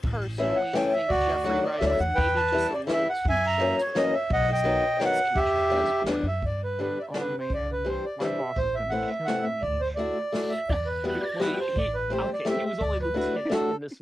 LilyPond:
<<
  \new Staff \with { instrumentName = "Accordion" } { \time 3/4 \key e \minor \tempo 4 = 169 << { r4 e''8 fis''8 g''8 e''8 | d''8. d''16 fis''8 d''8 e''32 d''32 e''16 fis''8 | g''8 a''4 d''8 e''8 fis''8 | gis''8 ais''4 cis''8 dis''8 e''8 |
fis''8 g''4. fis''4 | e''2 r8 e''8 | \key g \major d''8 b'8 b'8 d''32 e''32 d''16 b'8 c''8 | d''8 b'8 c''8 d''8 e''4 |
c''8 e''8 fis''8 e''8 fis''8 e''8 | d''8 c''8 d''4. e''8 | d''8 b'8 b'8 d''8 b'8 c''8 | d''8 b'8 c''8 d''8 e''8 e''8 |
d''8 b'8 b'8 d''8 a'4 | } \\ { r2. | fis'4. r4. | b'4. r4. | e''4. r4. |
dis''8 dis''4. r4 | g'2 r4 | r2. | r2. |
r2. | r2. | r2. | r2. |
r2. | } >> }
  \new Staff \with { instrumentName = "Steel-string acoustic guitar" } { \time 3/4 \key e \minor r4 <e a cis' e'>8 r8 <e a cis' e'>8 r8 | r4 <fis a d' e'>8 r8 <fis a d' e'>8 r8 | r4 <e g b e'>8 r8 <e g b e'>8 r8 | r4 <e fis ais cis'>8 r8 <e fis ais cis'>8 r8 |
r4 <dis fis b dis'>8 r8 <dis fis b dis'>8 r8 | r4 <e g b d'>8 r8 <e g b d'>8 r8 | \key g \major r4 <d g b d'>8 r8 <d g b d'>8 r8 | r4 <e g c' d'>8 r8 <e g c' d'>8 r8 |
r4 <a b c' e'>8 r8 <a b c' e'>8 r8 | r4 <a d' e' fis'>8 r8 <a d' e' fis'>8 r8 | r4 <g b e' fis'>8 r8 <g b e' fis'>8 r8 | r4 <a c' e' g'>8 r8 <a c' e' g'>8 r8 |
r4 <a d' e' fis'>8 r8 <a d' e' fis'>8 r8 | }
  \new Staff \with { instrumentName = "Upright bass" } { \clef bass \time 3/4 \key e \minor a,,2 r4 | d,2 d,8 e,8 | e,2 r4 | fis,2 r4 |
b,,2 r4 | e,2 e,8 fis,8 | \key g \major g,2 r4 | c,2 r4 |
a,,2 r4 | d,2 r4 | e,2 r4 | a,,2 r4 |
d,2 r4 | }
  \new DrumStaff \with { instrumentName = "Drums" } \drummode { \time 3/4 <bd cymr>8 cymr8 cymr4 <cymr sn>4 | <bd cymr>8 cymr8 cymr4 <cymr sn>4 | <bd cymr>8 cymr8 cymr4 <cymr sn>4 | <bd cymr>8 cymr8 cymr4 <cymr sn>4 |
<bd cymr>8 cymr8 cymr4 <cymr sn>4 | <bd cymr>8 cymr8 cymr4 <cymr sn>4 | <hh bd>4 hh4 <hh sn>4 | <hh bd>4 hh4 <hh sn>4 |
<hh bd>4 hh4 <hh sn>4 | <hh bd>4 hh4 <hh sn>4 | <hh bd>4 hh4 <hh sn>4 | <hh bd>4 hh4 <hh sn>4 |
<hh bd>4 hh4 <hh sn>4 | }
>>